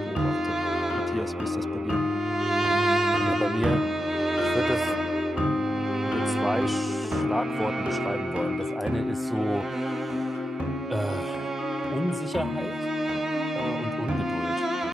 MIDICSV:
0, 0, Header, 1, 5, 480
1, 0, Start_track
1, 0, Tempo, 497512
1, 154, Time_signature, 7, 3, 24, 8
1, 14399, End_track
2, 0, Start_track
2, 0, Title_t, "Marimba"
2, 0, Program_c, 0, 12
2, 147, Note_on_c, 0, 63, 86
2, 517, Note_off_c, 0, 63, 0
2, 631, Note_on_c, 0, 67, 75
2, 816, Note_off_c, 0, 67, 0
2, 874, Note_on_c, 0, 65, 79
2, 1242, Note_off_c, 0, 65, 0
2, 1352, Note_on_c, 0, 63, 81
2, 1537, Note_off_c, 0, 63, 0
2, 1590, Note_on_c, 0, 67, 69
2, 1775, Note_off_c, 0, 67, 0
2, 1828, Note_on_c, 0, 63, 90
2, 2197, Note_off_c, 0, 63, 0
2, 2308, Note_on_c, 0, 67, 74
2, 2494, Note_off_c, 0, 67, 0
2, 2548, Note_on_c, 0, 65, 76
2, 2917, Note_off_c, 0, 65, 0
2, 3032, Note_on_c, 0, 63, 79
2, 3216, Note_off_c, 0, 63, 0
2, 3268, Note_on_c, 0, 67, 75
2, 3454, Note_off_c, 0, 67, 0
2, 3507, Note_on_c, 0, 63, 86
2, 3876, Note_off_c, 0, 63, 0
2, 3987, Note_on_c, 0, 67, 77
2, 4173, Note_off_c, 0, 67, 0
2, 4223, Note_on_c, 0, 65, 86
2, 4594, Note_off_c, 0, 65, 0
2, 4702, Note_on_c, 0, 63, 80
2, 4889, Note_off_c, 0, 63, 0
2, 4946, Note_on_c, 0, 67, 78
2, 5131, Note_off_c, 0, 67, 0
2, 5182, Note_on_c, 0, 63, 88
2, 5552, Note_off_c, 0, 63, 0
2, 5666, Note_on_c, 0, 67, 77
2, 5851, Note_off_c, 0, 67, 0
2, 5902, Note_on_c, 0, 65, 82
2, 6272, Note_off_c, 0, 65, 0
2, 6381, Note_on_c, 0, 63, 79
2, 6568, Note_off_c, 0, 63, 0
2, 6627, Note_on_c, 0, 67, 75
2, 6811, Note_off_c, 0, 67, 0
2, 6863, Note_on_c, 0, 63, 86
2, 7232, Note_off_c, 0, 63, 0
2, 7348, Note_on_c, 0, 67, 73
2, 7531, Note_off_c, 0, 67, 0
2, 7585, Note_on_c, 0, 65, 81
2, 7953, Note_off_c, 0, 65, 0
2, 8066, Note_on_c, 0, 63, 77
2, 8250, Note_off_c, 0, 63, 0
2, 8306, Note_on_c, 0, 67, 75
2, 8490, Note_off_c, 0, 67, 0
2, 8546, Note_on_c, 0, 60, 72
2, 8914, Note_off_c, 0, 60, 0
2, 9029, Note_on_c, 0, 65, 62
2, 9396, Note_off_c, 0, 65, 0
2, 9510, Note_on_c, 0, 63, 64
2, 9693, Note_off_c, 0, 63, 0
2, 9746, Note_on_c, 0, 60, 67
2, 9930, Note_off_c, 0, 60, 0
2, 9986, Note_on_c, 0, 65, 62
2, 10170, Note_off_c, 0, 65, 0
2, 10224, Note_on_c, 0, 61, 76
2, 10593, Note_off_c, 0, 61, 0
2, 10705, Note_on_c, 0, 65, 64
2, 11074, Note_off_c, 0, 65, 0
2, 11179, Note_on_c, 0, 63, 62
2, 11367, Note_off_c, 0, 63, 0
2, 11427, Note_on_c, 0, 61, 69
2, 11611, Note_off_c, 0, 61, 0
2, 11663, Note_on_c, 0, 65, 65
2, 11849, Note_off_c, 0, 65, 0
2, 11906, Note_on_c, 0, 58, 76
2, 12275, Note_off_c, 0, 58, 0
2, 12384, Note_on_c, 0, 63, 65
2, 12754, Note_off_c, 0, 63, 0
2, 12868, Note_on_c, 0, 61, 71
2, 13052, Note_off_c, 0, 61, 0
2, 13110, Note_on_c, 0, 58, 72
2, 13294, Note_off_c, 0, 58, 0
2, 13351, Note_on_c, 0, 63, 66
2, 13534, Note_off_c, 0, 63, 0
2, 13595, Note_on_c, 0, 60, 76
2, 13961, Note_off_c, 0, 60, 0
2, 14073, Note_on_c, 0, 65, 66
2, 14399, Note_off_c, 0, 65, 0
2, 14399, End_track
3, 0, Start_track
3, 0, Title_t, "Viola"
3, 0, Program_c, 1, 41
3, 0, Note_on_c, 1, 63, 107
3, 157, Note_on_c, 1, 65, 101
3, 171, Note_off_c, 1, 63, 0
3, 1595, Note_off_c, 1, 65, 0
3, 1830, Note_on_c, 1, 65, 121
3, 3509, Note_on_c, 1, 63, 110
3, 3523, Note_off_c, 1, 65, 0
3, 5169, Note_off_c, 1, 63, 0
3, 5175, Note_on_c, 1, 60, 100
3, 6797, Note_on_c, 1, 57, 54
3, 6811, Note_off_c, 1, 60, 0
3, 6862, Note_on_c, 1, 58, 88
3, 6877, Note_off_c, 1, 57, 0
3, 8304, Note_off_c, 1, 58, 0
3, 8543, Note_on_c, 1, 60, 81
3, 10218, Note_on_c, 1, 61, 85
3, 10233, Note_off_c, 1, 60, 0
3, 11906, Note_on_c, 1, 63, 101
3, 11920, Note_off_c, 1, 61, 0
3, 13589, Note_on_c, 1, 65, 96
3, 13604, Note_off_c, 1, 63, 0
3, 14399, Note_off_c, 1, 65, 0
3, 14399, End_track
4, 0, Start_track
4, 0, Title_t, "Cello"
4, 0, Program_c, 2, 42
4, 0, Note_on_c, 2, 44, 82
4, 153, Note_on_c, 2, 41, 81
4, 168, Note_off_c, 2, 44, 0
4, 1828, Note_on_c, 2, 44, 78
4, 1843, Note_off_c, 2, 41, 0
4, 3511, Note_on_c, 2, 41, 77
4, 3525, Note_off_c, 2, 44, 0
4, 5192, Note_on_c, 2, 44, 82
4, 5207, Note_off_c, 2, 41, 0
4, 6870, Note_on_c, 2, 48, 82
4, 6885, Note_off_c, 2, 44, 0
4, 8514, Note_off_c, 2, 48, 0
4, 8553, Note_on_c, 2, 48, 72
4, 10225, Note_on_c, 2, 49, 72
4, 10240, Note_off_c, 2, 48, 0
4, 11907, Note_on_c, 2, 51, 66
4, 11922, Note_off_c, 2, 49, 0
4, 13592, Note_on_c, 2, 53, 71
4, 13606, Note_off_c, 2, 51, 0
4, 14399, Note_off_c, 2, 53, 0
4, 14399, End_track
5, 0, Start_track
5, 0, Title_t, "Frame drum"
5, 158, Note_on_c, 9, 64, 60
5, 255, Note_off_c, 9, 64, 0
5, 870, Note_on_c, 9, 64, 50
5, 967, Note_off_c, 9, 64, 0
5, 1351, Note_on_c, 9, 64, 46
5, 1447, Note_off_c, 9, 64, 0
5, 1833, Note_on_c, 9, 64, 56
5, 1930, Note_off_c, 9, 64, 0
5, 2553, Note_on_c, 9, 64, 53
5, 2650, Note_off_c, 9, 64, 0
5, 3032, Note_on_c, 9, 64, 56
5, 3128, Note_off_c, 9, 64, 0
5, 3507, Note_on_c, 9, 64, 74
5, 3604, Note_off_c, 9, 64, 0
5, 4232, Note_on_c, 9, 64, 53
5, 4328, Note_off_c, 9, 64, 0
5, 4716, Note_on_c, 9, 64, 51
5, 4812, Note_off_c, 9, 64, 0
5, 5187, Note_on_c, 9, 64, 60
5, 5284, Note_off_c, 9, 64, 0
5, 5907, Note_on_c, 9, 64, 51
5, 6004, Note_off_c, 9, 64, 0
5, 6386, Note_on_c, 9, 64, 49
5, 6482, Note_off_c, 9, 64, 0
5, 6868, Note_on_c, 9, 64, 61
5, 6964, Note_off_c, 9, 64, 0
5, 7349, Note_on_c, 9, 64, 21
5, 7446, Note_off_c, 9, 64, 0
5, 7582, Note_on_c, 9, 64, 54
5, 7678, Note_off_c, 9, 64, 0
5, 8067, Note_on_c, 9, 64, 55
5, 8163, Note_off_c, 9, 64, 0
5, 8312, Note_on_c, 9, 64, 19
5, 8408, Note_off_c, 9, 64, 0
5, 8553, Note_on_c, 9, 64, 50
5, 8649, Note_off_c, 9, 64, 0
5, 8793, Note_on_c, 9, 64, 18
5, 8889, Note_off_c, 9, 64, 0
5, 9268, Note_on_c, 9, 64, 44
5, 9364, Note_off_c, 9, 64, 0
5, 9747, Note_on_c, 9, 64, 43
5, 9843, Note_off_c, 9, 64, 0
5, 10226, Note_on_c, 9, 64, 49
5, 10322, Note_off_c, 9, 64, 0
5, 10470, Note_on_c, 9, 64, 17
5, 10567, Note_off_c, 9, 64, 0
5, 10946, Note_on_c, 9, 64, 45
5, 11042, Note_off_c, 9, 64, 0
5, 11425, Note_on_c, 9, 64, 47
5, 11522, Note_off_c, 9, 64, 0
5, 11911, Note_on_c, 9, 64, 57
5, 12008, Note_off_c, 9, 64, 0
5, 12156, Note_on_c, 9, 64, 20
5, 12253, Note_off_c, 9, 64, 0
5, 12632, Note_on_c, 9, 64, 52
5, 12729, Note_off_c, 9, 64, 0
5, 13114, Note_on_c, 9, 64, 47
5, 13210, Note_off_c, 9, 64, 0
5, 13588, Note_on_c, 9, 64, 59
5, 13685, Note_off_c, 9, 64, 0
5, 14309, Note_on_c, 9, 64, 48
5, 14399, Note_off_c, 9, 64, 0
5, 14399, End_track
0, 0, End_of_file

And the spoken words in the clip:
beobachte. Matthias, wie ist das bei dir? Ja, bei mir, ich würde das mit zwei Schlagworten beschreiben wollen. Das eine ist so äh, Unsicherheit äh, und Ungeduld.